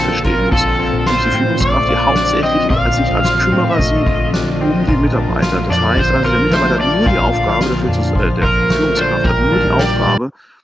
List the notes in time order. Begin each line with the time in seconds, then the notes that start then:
Already playing: A#1 A#2 D3 A#3 C4 F4 A4
0.24 F4 A#4, kick, closed hi-hat
0.51 A#1 A#2 D3 F3 C4 F4 A4, kick, crash
0.79 C4
0.93 A#1
1.06 F4 C5, snare, ride, tambourine
1.34 A2 C4
1.61 A#1 A3 D5, kick, ride
1.88 F4
2.16 D4, snare, ride, tambourine
2.43 C4 D#5
2.70 A#1 A#2 F4 F5, kick, ride
2.97 C4
3.11 A#1
3.24 F4, snare, tambourine
3.52 A2 C4
3.76 A#1 A3 D#5, kick
4.06 F4, kick
4.34 D4, snare, ride, tambourine
4.61 C4
4.88 A#1 A#2 F4, kick, ride
5.15 D4
5.29 A#1
5.42 F4, snare, ride, tambourine
5.70 F2 D4 D5
5.97 A#1 F3 C5, kick, ride
6.24 F4 A#4
6.52 A3 C5, snare, ride, tambourine
6.79 D4 D5
7.06 A#1 A#2 F4 F5, kick, ride
7.34 D4
7.48 A#1
7.61 F4, snare, ride, tambourine
7.88 F2 D4
8.15 A#1 F3, kick, ride
8.43 F4 A#4, kick
8.70 A3, snare, ride, tambourine
8.97 D4 C5
9.24 A#1 A#2 D#3 G3 A#3 G4 A#4, kick, ride
9.52 D4
9.65 A#1
9.79 G4 D5, snare, ride, tambourine
10.06 A#2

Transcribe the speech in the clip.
verstehen muss. Nämlich die Führungskraft, die hauptsächlich sich als Kümmerer sieht um die Mitarbeiter. Das heißt also, der Mitarbeiter hat nur die Aufgabe dafür zu, äh, der, die Führungskraft hat nur die Aufgabe,